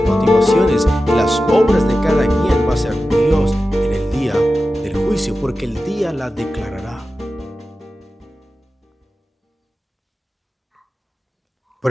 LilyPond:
<<
  \new Staff \with { instrumentName = "Nylon-string guitar" } { \time 4/4 \key g \minor \tempo 4 = 147 << { <bes f' a'>8 <bes f' a'>8 <bes f' a'>4 r8 <bes f' a'>4 <bes f' a'>8 | <bes f' a'>8 r8 <bes f' a'>4 <bes f' a'>4. <d' f' bes'>8~ | <d' f' bes'>8 r8 <d' f' bes'>4. <d' f' bes'>4. | <d' f' bes'>2 <d' f' bes'>4 r8 <bes ees' g'>8~ |
<bes ees' g'>4 r8 <bes ees' g'>4. <bes ees' g'>4 | <bes ees' g'>4 r8 <bes ees' g'>4. <bes ees' g'>4 | } \\ { g2 d2 | g2 d2 | g2 d2 | g2 d2 |
c2 g,2 | c2 g,2 | } >> }
  \new Staff \with { instrumentName = "Duduk" } { \time 4/4 \key g \minor a8 bes8 c'8 d'8 d'8 f'4 c'8 | d'2. r4 | r1 | r1 |
r1 | r1 | }
  \new Staff \with { instrumentName = "Upright bass" } { \clef bass \time 4/4 \key g \minor g,,4. d,8 d,2 | g,,4. d,8 d,8 bes,,8 a,,8 g,,8 | g,,2 d,2 | g,,2 d,2 |
c,2 g,2 | c,2 g,2 | }
  \new DrumStaff \with { instrumentName = "Drums" } \drummode { \time 4/4 <bd sn>8 sn8 <ss sn>8 <bd sn>8 <bd sn>8 <ss sn>8 sn8 <bd sn>8 | <bd ss sn>8 sn8 sn8 <bd sn>8 <bd ss sn>8 sn8 sn8 <bd ss sn>8 | <bd sn>8 sn8 <ss sn>8 <bd sn>8 <bd sn>8 <ss sn>8 sn8 <bd sn>8 | <bd ss sn>8 sn8 sn8 <bd sn>8 <bd ss sn>8 sn8 sn8 <bd ss sn>8 |
<bd sn>8 sn8 <ss sn>8 <bd sn>8 <bd sn>8 <ss sn>8 sn8 <bd sn>8 | <bd ss sn>8 sn8 sn8 <bd sn>8 <bd ss sn>8 sn8 sn8 <ss sn>8 | }
>>